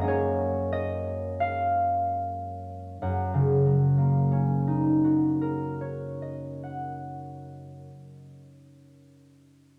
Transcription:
0.00 2.96 F#2 medium
0.00 2.99 G#3 soft
0.00 3.89 A#3 soft
0.00 3.93 C#4 soft
0.00 2.69 A#4 medium
0.00 0.13 D#5 medium
0.00 0.58 F#5 medium
0.08 3.98 C#5 medium
0.72 1.92 D#5 medium
1.40 3.06 F5 medium
3.02 7.85 F#2 soft
3.02 6.62 F#5 soft
3.34 8.17 C#3 soft
3.66 8.49 F#3 soft
3.98 8.81 A#3 soft
4.31 9.15 C#4 soft
4.67 9.23 D#4 soft
5.04 9.23 F#4 soft
5.41 9.23 A#4 soft
5.81 9.23 C#5 soft
6.22 9.23 D#5 soft
6.63 9.23 F#5 soft

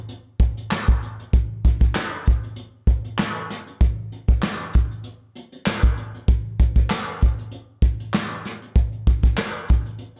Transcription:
0.09 closed hi-hat medium
0.40 kick loud
0.40 closed hi-hat medium
0.57 closed hi-hat medium
0.71 snare loud
0.71 clap medium
0.88 kick medium
1.02 closed hi-hat medium
1.20 closed hi-hat soft
1.33 kick loud
1.33 closed hi-hat medium
1.65 kick medium
1.65 closed hi-hat medium
1.80 kick medium
1.80 closed hi-hat medium
1.95 snare loud
1.95 clap medium
2.26 kick medium
2.26 closed hi-hat medium
2.43 closed hi-hat soft
2.56 closed hi-hat medium
2.87 kick loud
2.87 closed hi-hat medium
3.05 closed hi-hat medium
3.19 snare loud
3.19 clap medium
3.50 snare soft
3.50 closed hi-hat medium
3.67 closed hi-hat medium
3.81 kick loud
3.81 closed hi-hat medium
4.12 closed hi-hat medium
4.28 kick medium
4.28 closed hi-hat medium
4.43 snare loud
4.43 clap medium
4.60 closed hi-hat soft
4.73 kick medium
4.73 closed hi-hat medium
4.91 closed hi-hat medium
5.04 closed hi-hat medium
5.35 closed hi-hat medium
5.52 closed hi-hat medium
5.66 snare loud
5.66 clap medium
5.83 kick medium
5.83 closed hi-hat soft
5.97 closed hi-hat medium
6.14 closed hi-hat medium
6.28 kick loud
6.28 closed hi-hat medium
6.60 kick loud
6.60 closed hi-hat medium
6.75 kick medium
6.75 closed hi-hat medium
6.90 snare loud
6.90 clap medium
7.07 closed hi-hat soft
7.21 kick medium
7.21 closed hi-hat medium
7.39 closed hi-hat soft
7.51 closed hi-hat medium
7.82 kick medium
7.82 closed hi-hat medium
8.00 closed hi-hat medium
8.14 snare loud
8.14 clap medium
8.31 closed hi-hat soft
8.45 snare soft
8.45 closed hi-hat medium
8.62 closed hi-hat soft
8.76 kick loud
8.76 closed hi-hat medium
8.92 closed hi-hat soft
9.07 kick loud
9.07 closed hi-hat medium
9.23 kick medium
9.23 closed hi-hat medium
9.38 snare loud
9.38 clap medium
9.55 closed hi-hat soft
9.68 kick medium
9.68 closed hi-hat medium
9.86 closed hi-hat soft
9.99 closed hi-hat medium
10.16 closed hi-hat soft

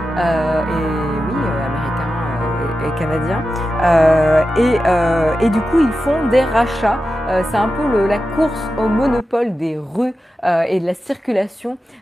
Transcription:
0.00 1.29 B1 medium
0.00 1.29 B2 medium
0.00 0.78 D#4 medium
0.00 0.77 B4 loud
0.06 0.28 D#3 medium
0.30 0.53 B3 medium
0.57 0.79 A3 medium
0.81 1.04 D#3 medium
0.81 1.25 G#4 medium
1.07 1.29 A3 medium
1.33 3.39 A#1 medium
1.33 3.39 A#2 medium
1.33 2.35 D#4 medium
1.33 2.35 F4 medium
1.33 2.35 B4 medium
1.60 1.83 A#3 soft
1.86 2.09 F3 medium
2.13 2.36 A#3 soft
2.39 3.40 D#4 medium
2.39 3.40 F4 medium
2.39 3.40 A#4 medium
2.65 2.88 A#3 soft
2.91 3.14 F3 soft
3.18 3.40 A#3 soft
3.43 5.47 A#1 medium
3.43 5.47 A#2 medium
3.43 3.65 B4 medium
3.70 3.93 F4 medium
3.70 3.92 D5 medium
3.95 4.19 D4 soft
3.95 4.17 D#5 medium
4.21 4.44 F4 soft
4.21 4.43 F5 medium
4.47 4.70 D4 soft
4.47 4.69 F#5 medium
4.73 4.97 F4 soft
4.73 4.96 G#5 medium
5.00 5.23 D4 soft
5.00 5.22 F#5 medium
5.26 5.48 F4 soft
5.26 5.48 F5 medium
5.51 7.48 D#1 medium
5.51 7.48 D#2 medium
5.51 6.50 F#4 medium
5.51 6.50 A#4 medium
5.51 6.50 D#5 medium
5.78 6.00 D#4 soft
6.03 6.25 A#3 medium
6.27 6.50 D#4 soft
6.53 6.75 A#3 medium
6.53 6.96 C#5 medium
6.78 7.00 D#4 soft
7.03 7.25 A#3 medium
7.03 7.45 B4 medium
7.28 7.49 D#4 soft
7.53 9.21 D1 medium
7.53 9.21 D2 medium
7.53 8.97 D4 medium
7.53 7.75 F4 medium
7.53 8.97 A#4 medium
7.77 7.99 F4 medium
8.02 8.24 A#3 medium
8.27 8.49 F4 soft
8.52 8.73 A#3 medium
8.77 8.98 F4 soft
9.02 9.21 A#3 soft
9.02 9.21 G#4 medium

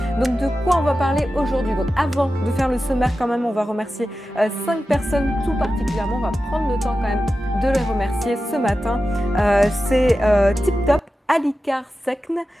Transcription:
0.00 0.73 A1 loud
0.00 1.28 A2 medium
0.00 1.15 E3 medium
0.00 0.23 G3 medium
0.00 1.12 G3 medium
0.00 1.13 A3 medium
0.00 1.14 C4 medium
0.00 0.94 C4 medium
0.00 1.15 G4 medium
0.00 1.17 A4 medium
0.00 1.14 C5 medium
0.00 0.28 F5 loud
0.00 1.16 G5 medium
0.00 1.15 E6 medium
0.25 0.70 G3 medium
0.25 0.74 E5 loud
0.25 finger snap loud
0.25 closed hi-hat medium
0.48 1.28 E4 medium
0.71 1.16 E2 loud
0.71 1.18 G3 medium
0.71 2.60 A5 loud
0.71 closed hi-hat medium
0.95 1.45 C4 medium
1.13 3.00 G3 medium
1.13 3.01 C4 medium
1.18 1.86 F1 loud
1.18 3.65 F3 medium
1.18 3.02 D4 medium
1.18 3.04 F4 medium
1.18 3.03 F4 medium
1.18 3.04 C5 medium
1.18 3.04 A5 medium
1.18 3.04 D6 medium
1.18 kick loud
1.18 closed hi-hat medium
1.18 swell medium
1.23 3.04 A4 medium
1.42 1.88 D4 medium
1.65 2.35 A4 medium
1.88 2.56 F2 loud
1.88 2.82 D4 medium
1.88 kick medium
2.12 2.57 C4 medium
2.12 finger snap loud
2.12 closed hi-hat medium
2.35 3.65 A4 medium
2.59 3.04 F1 loud
2.59 3.15 C4 medium
2.59 kick medium
2.59 closed hi-hat medium
2.82 3.65 D4 medium
3.06 kick loud
3.06 snare medium
4.89 8.62 G3 medium
4.89 8.63 A#3 medium
4.93 6.30 G1 loud
4.93 8.67 G3 medium
4.93 8.64 D4 medium
4.93 10.99 F4 medium
4.93 8.66 F4 medium
4.93 10.99 G4 medium
4.93 8.65 G5 medium
4.93 5.66 G5 loud
4.93 kick loud
4.93 closed hi-hat medium
4.93 impact medium
4.98 8.67 A3 medium
5.40 6.34 F4 medium
5.64 6.36 A#5 loud
5.64 cross-stick medium
5.88 snare loud
5.88 closed hi-hat medium
6.34 7.24 G1 loud
6.34 7.27 F4 medium
6.34 6.83 A5 loud
6.34 kick medium
6.34 closed hi-hat medium
6.81 8.21 A#3 medium
6.81 8.24 G5 loud
6.81 closed hi-hat medium
7.28 8.00 G1 loud
7.28 9.15 F4 medium
7.28 kick medium
7.28 closed hi-hat medium
7.74 9.62 A4 medium
7.74 snare loud
7.74 closed hi-hat medium
7.99 8.21 A#1 loud
8.21 10.55 A#3 medium
8.21 10.99 F5 loud
8.21 closed hi-hat medium
8.64 10.99 G3 medium
8.64 10.99 A#3 medium
8.68 9.36 G1 loud
8.68 10.99 G3 medium
8.68 10.99 D4 medium
8.68 10.99 F4 medium
8.68 10.99 F5 medium
8.68 kick loud
8.68 closed hi-hat medium
8.74 10.99 C5 medium
9.15 10.09 F4 medium
9.38 10.06 G1 loud
9.38 kick loud
9.38 cross-stick medium
9.62 9.85 G4 medium
9.62 snare loud
9.62 closed hi-hat medium
9.85 10.99 A4 medium
10.09 10.99 A#1 loud
10.09 10.99 F4 medium
10.09 kick medium
10.09 closed hi-hat medium
10.56 10.99 A#3 medium
10.56 closed hi-hat medium

